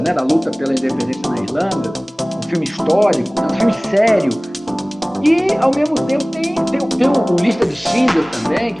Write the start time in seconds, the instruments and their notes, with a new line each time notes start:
0.06 analog synth bass D2, closed hi-hat, shaker
0.19 closed hi-hat, shaker
0.29 analog synth bass D1, reed electric piano F3 A3 C4 D4 F4, closed hi-hat, shaker
0.42 closed hi-hat, shaker
0.53 closed hi-hat, shaker
0.66 closed hi-hat, shaker
0.77 analog synth bass C2, closed hi-hat, shaker
0.89 analog synth bass C2, reed electric piano F3 G3 B3 D4 A4, closed hi-hat, shaker
1.00 analog synth bass G1, closed hi-hat, shaker
1.13 analog synth bass D2, closed hi-hat, shaker
1.24 analog synth bass D2, reed electric piano F3 G3 B3 D4 F4, closed hi-hat, shaker
1.37 analog synth bass G2, closed hi-hat, shaker
1.48 analog synth bass G1, closed hi-hat, shaker
1.60 analog synth bass C2, closed hi-hat, shaker
1.71 reed electric piano E3 G3 A3 C4 E4, closed hi-hat, shaker
1.84 closed hi-hat, shaker
1.95 analog synth bass C2, closed hi-hat, shaker
2.08 analog synth bass C3, closed hi-hat, shaker
2.18 analog synth bass C3, reed electric piano E3 G3 A3 C4 E4, closed hi-hat, shaker
2.31 closed hi-hat, shaker
2.42 closed hi-hat, shaker
2.55 closed hi-hat, shaker
2.66 analog synth bass A1, closed hi-hat, shaker
2.78 analog synth bass A1, reed electric piano F3 G3 A3 C4 E4, closed hi-hat, shaker
2.89 analog synth bass F2, closed hi-hat, shaker
3.02 analog synth bass C2, closed hi-hat, shaker
3.13 analog synth bass C2, closed hi-hat, shaker
3.26 analog synth bass F2, closed hi-hat, shaker
3.37 analog synth bass F2, reed electric piano F3 G3 A3 C4 E4, closed hi-hat, shaker
3.49 analog synth bass C2, closed hi-hat, shaker
3.60 reed electric piano F3 G3 A3 C4 E4, closed hi-hat, shaker
3.73 closed hi-hat, shaker
3.84 analog synth bass D2, closed hi-hat, shaker
3.97 closed hi-hat, shaker
4.07 analog synth bass D1, reed electric piano F3 A3 C4 D4 F4, closed hi-hat, shaker
4.20 closed hi-hat, shaker
4.31 closed hi-hat, shaker
4.44 closed hi-hat, shaker
4.55 analog synth bass C2, closed hi-hat, shaker
4.67 analog synth bass C2, reed electric piano F3 G3 B3 D4 A4, closed hi-hat, shaker
4.79 analog synth bass G1, closed hi-hat, shaker
4.91 analog synth bass D2, closed hi-hat, shaker
5.02 analog synth bass D2, reed electric piano F3 G3 B3 D4 F4, closed hi-hat, shaker
5.15 analog synth bass G2, closed hi-hat, shaker
5.26 analog synth bass G1, closed hi-hat, shaker
5.38 analog synth bass C2, closed hi-hat, shaker
5.49 reed electric piano E3 G3 A3 C4 E4, closed hi-hat, shaker
5.62 closed hi-hat, shaker
5.73 analog synth bass C2, closed hi-hat, shaker
5.86 analog synth bass C3, closed hi-hat, shaker
5.96 analog synth bass C3, reed electric piano E3 G3 A3 C4 E4, closed hi-hat, shaker
6.09 closed hi-hat, shaker
6.20 closed hi-hat, shaker
6.33 closed hi-hat, shaker
6.44 analog synth bass A1, closed hi-hat, shaker
6.56 analog synth bass A1, reed electric piano F3 G3 A3 C4 E4, closed hi-hat, shaker
6.67 closed hi-hat, shaker
6.80 analog synth bass F2, closed hi-hat, shaker
6.91 analog synth bass F2, closed hi-hat, shaker
7.04 reed electric piano F3 G3 A3 C4 F4, closed hi-hat, shaker
7.14 reed electric piano F3 G3 A3 C4 F4, closed hi-hat, shaker
7.27 closed hi-hat, shaker
7.38 analog synth bass F1, reed electric piano F3 G3 A3 C4 E4, closed hi-hat, shaker
7.51 closed hi-hat, shaker
7.62 analog synth bass D2, kick, closed hi-hat, crash, shaker
7.75 closed hi-hat, shaker
7.85 analog synth bass D1, reed electric piano F3 A3 C4 D4 F4, open hi-hat, shaker
7.98 closed hi-hat, shaker
8.09 kick, clap, closed hi-hat, shaker
8.22 closed hi-hat, shaker
8.33 analog synth bass C2, open hi-hat, shaker
8.45 analog synth bass C2, reed electric piano F3 G3 B3 D4 A4, closed hi-hat, shaker
8.57 analog synth bass G1, kick, closed hi-hat, shaker
8.69 analog synth bass D2, closed hi-hat, shaker